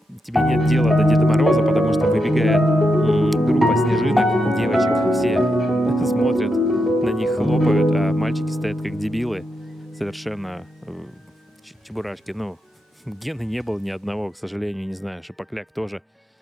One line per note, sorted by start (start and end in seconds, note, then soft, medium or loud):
0.36 1.97 D#2 soft
0.36 0.92 F#5 medium
0.52 0.74 F#4 soft
0.65 0.87 D#3 soft
0.78 0.92 E3 soft
0.90 1.14 D#3 soft
0.90 1.47 D#5 medium
1.05 1.28 D#4 soft
1.19 1.42 F#4 soft
1.33 1.47 E4 soft
1.46 1.69 F#4 soft
1.46 2.01 C#5 medium
1.61 1.83 D#4 soft
1.75 1.96 A#3 soft
1.89 2.02 D#4 soft
2.01 3.58 G#2 soft
2.01 2.47 B4 medium
2.16 2.36 G#4 soft
2.28 2.49 D#3 soft
2.40 2.54 E3 soft
2.47 2.54 E5 medium
2.54 2.76 D#3 soft
2.54 3.35 D#5 medium
2.67 2.89 D#4 soft
2.81 3.02 G#4 soft
2.93 3.07 F#4 soft
3.08 3.30 G#4 soft
3.21 3.43 D#4 soft
3.34 3.56 B3 soft
3.48 3.62 D#4 soft
3.61 5.33 A#2 medium
3.61 4.17 A#5 medium
3.75 3.98 F#4 soft
3.90 4.12 F#3 soft
4.04 4.18 G#3 soft
4.17 4.40 F#3 soft
4.17 4.75 F#5 medium
4.31 4.54 F#4 soft
4.45 4.69 C#4 soft
4.60 4.75 B3 soft
4.73 4.99 F#4 soft
4.73 5.36 E5 medium
4.91 5.15 C#4 soft
5.05 5.31 F#3 soft
5.20 5.37 F#4 soft
5.36 7.34 B2 soft
5.36 6.69 D#5 medium
5.52 5.79 F#4 soft
5.68 5.96 B3 soft
5.86 6.03 C#4 soft
6.02 6.29 B3 soft
6.19 6.46 B4 soft
6.35 6.62 F#4 soft
6.52 6.69 E4 soft
6.69 6.97 F#4 soft
6.86 7.14 B4 soft
7.03 7.31 F#4 soft
7.21 7.38 B4 soft
7.37 11.69 G#2 medium
7.45 11.77 D#3 soft
7.53 11.85 B3 soft
7.60 11.93 D#4 soft
7.69 12.01 G#4 soft
7.76 12.08 B4 soft